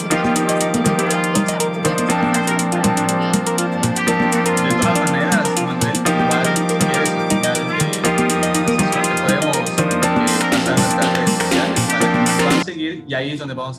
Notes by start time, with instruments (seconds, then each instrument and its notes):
Already playing: string section D#3 G3 D6
0.10 grand piano F3 A#3 D#4 G4, clean electric guitar D#4, trumpet section F4, closed hi-hat, cabasa
0.24 trumpet section F4, clean electric guitar G4, high conga, cabasa
0.36 clean electric guitar D#4, closed hi-hat, cabasa
0.49 clean electric guitar D#5, closed hi-hat, cabasa
0.61 clean electric guitar D#4, closed hi-hat, cabasa
0.74 clean electric guitar A#4, closed hi-hat, high conga, cabasa
0.84 clean electric guitar D#3, grand piano F3 A#3 D#4 G4, closed hi-hat, low conga, cabasa
0.99 trumpet section F4, clean electric guitar G4, closed hi-hat, cabasa
1.10 closed hi-hat, cabasa
1.24 closed hi-hat, cabasa
1.35 clean electric guitar D#4, closed hi-hat, low conga, cabasa
1.48 clean electric guitar D#5, closed hi-hat, cabasa
1.60 clean electric guitar A#4, closed hi-hat, cabasa
1.74 cabasa
1.84 clean electric guitar D#3, grand piano F3 A#3 D4 D#4 C5, closed hi-hat, cabasa
1.98 closed hi-hat, high conga, cabasa
2.09 grand piano F3 A#3 C4 D4 A5, string section A#3 D4 C5 A5, clean electric guitar A#3, closed hi-hat, cabasa
2.23 clean electric guitar D4, high conga, cabasa
2.34 clean electric guitar A#3, trumpet section C5, closed hi-hat, cabasa
2.47 clean electric guitar A#4, trumpet section A#4, closed hi-hat, cabasa
2.59 clean electric guitar A#3, closed hi-hat, cabasa
2.72 clean electric guitar F4, closed hi-hat, cabasa
2.83 clean electric guitar A#2, grand piano F3 A#3 C4 D4 A5, closed hi-hat, low conga, cabasa
2.97 clean electric guitar D4, closed hi-hat, cabasa
3.09 closed hi-hat, cabasa
3.22 cabasa
3.33 clean electric guitar A#3, closed hi-hat, low conga, cabasa
3.47 clean electric guitar A#4, closed hi-hat, cabasa
3.58 clean electric guitar F4, closed hi-hat, cabasa
3.72 cabasa
3.83 clean electric guitar A#2, closed hi-hat, cabasa
3.95 trumpet section G4, closed hi-hat, cabasa
4.07 grand piano F3 A#3 C4 D4 A5, clean electric guitar A#3, closed hi-hat, cabasa
4.20 clean electric guitar D4, high conga, cabasa
4.32 clean electric guitar A#3, trumpet section G4, closed hi-hat, cabasa
4.46 trumpet section F4, clean electric guitar A#4, closed hi-hat, cabasa
4.57 clean electric guitar A#3, closed hi-hat, cabasa
4.70 clean electric guitar F4, closed hi-hat, high conga, cabasa
4.81 clean electric guitar A#2, grand piano F3 A#3 C4 D4 A5, closed hi-hat, low conga, cabasa
4.95 clean electric guitar D4, closed hi-hat
5.07 closed hi-hat, cabasa
5.20 cabasa
5.32 clean electric guitar A#3, closed hi-hat, low conga, cabasa
5.45 clean electric guitar A#4, closed hi-hat, cabasa
5.56 clean electric guitar F4, closed hi-hat, cabasa
5.70 cabasa
5.81 clean electric guitar A#2, closed hi-hat, cabasa
5.95 closed hi-hat, high conga, cabasa
6.05 string section D#3 G3 D6, grand piano F3 A#3 D#4 G4, clean electric guitar D#4, closed hi-hat, cabasa
6.19 clean electric guitar G4, high conga, cabasa
6.31 clean electric guitar D#4, trumpet section C5, closed hi-hat, cabasa
6.44 trumpet section A#4, clean electric guitar D#5, closed hi-hat, cabasa
6.56 clean electric guitar D#4, closed hi-hat, cabasa
6.69 clean electric guitar A#4, closed hi-hat, cabasa
6.80 clean electric guitar D#3, grand piano F3 A#3 D#4 G4, closed hi-hat, low conga, cabasa
6.94 clean electric guitar G4, trumpet section A#4, closed hi-hat, cabasa
7.05 closed hi-hat, cabasa
7.19 cabasa
7.30 clean electric guitar D#4, closed hi-hat, low conga, cabasa
7.43 clean electric guitar D#5, closed hi-hat, cabasa
7.55 clean electric guitar A#4, closed hi-hat, cabasa
7.68 trumpet section F4, cabasa
7.80 clean electric guitar D#3, closed hi-hat, cabasa
7.93 closed hi-hat, cabasa
8.04 grand piano F3 A#3 D#4 G4, clean electric guitar D#4, trumpet section F4, string section D#6, closed hi-hat, cabasa
8.18 trumpet section F4, clean electric guitar G4, closed hi-hat, high conga, cabasa
8.30 clean electric guitar D#4, closed hi-hat, cabasa
8.43 clean electric guitar D#5, closed hi-hat, cabasa
8.54 clean electric guitar D#4, closed hi-hat, cabasa
8.67 clean electric guitar A#4, closed hi-hat, high conga, cabasa
8.78 clean electric guitar D#3, grand piano F3 A#3 D#4 G4, closed hi-hat, low conga, cabasa
8.92 trumpet section F4, clean electric guitar G4, closed hi-hat, cabasa
9.04 closed hi-hat, cabasa
9.16 closed hi-hat, cabasa
9.28 clean electric guitar D#4, closed hi-hat, low conga, cabasa
9.41 clean electric guitar D#5, closed hi-hat, cabasa
9.53 clean electric guitar A#4, closed hi-hat, cabasa
9.66 closed hi-hat, cabasa
9.78 clean electric guitar D#3, grand piano F3 A#3 D4 D#4 C5, closed hi-hat, cabasa
9.91 closed hi-hat, high conga, cabasa
10.02 grand piano F3 A#3 C4 D4 A5, string section A#3 D4 C5 A5, clean electric guitar A#3, closed hi-hat, cabasa
10.16 clean electric guitar D4, high conga, cabasa
10.27 clean electric guitar A#3, trumpet section C5, open hi-hat, cabasa
10.41 clean electric guitar A#4, trumpet section A#4, finger snap, closed hi-hat, cabasa
10.52 clean electric guitar A#3, snare, closed hi-hat, cabasa
10.66 clean electric guitar F4, closed hi-hat, cabasa
10.77 clean electric guitar A#2, grand piano F3 A#3 C4 D4 A5, open hi-hat, low conga, cabasa
10.90 clean electric guitar D4, closed hi-hat, cabasa
11.02 snare, closed hi-hat, cabasa
11.15 finger snap, cabasa
11.27 clean electric guitar A#3, open hi-hat, low conga, cabasa
11.40 clean electric guitar A#4, finger snap, open hi-hat, cabasa
11.51 clean electric guitar F4, snare, closed hi-hat, cabasa
11.65 cabasa
11.76 clean electric guitar A#2, open hi-hat, cabasa
11.90 trumpet section G4, closed hi-hat
12.00 grand piano F3 A#3 C4 D4 A5, clean electric guitar A#3, closed hi-hat, cabasa
12.14 clean electric guitar D4, high conga, cabasa
12.26 clean electric guitar A#3, trumpet section G4, open hi-hat, cabasa
12.39 trumpet section F4, clean electric guitar A#4, finger snap, snare, closed hi-hat, cabasa
12.50 clean electric guitar A#3, snare, closed hi-hat, cabasa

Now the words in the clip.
De todas formas, teniendo la fecha, podríamos pasárselas para que también ustedes la puedan. De todas maneras, Emanuel, igual si quieres al final de, de la sesión te podemos eh, pasar nuestras redes sociales para que nos puedan seguir y ahí es donde vamos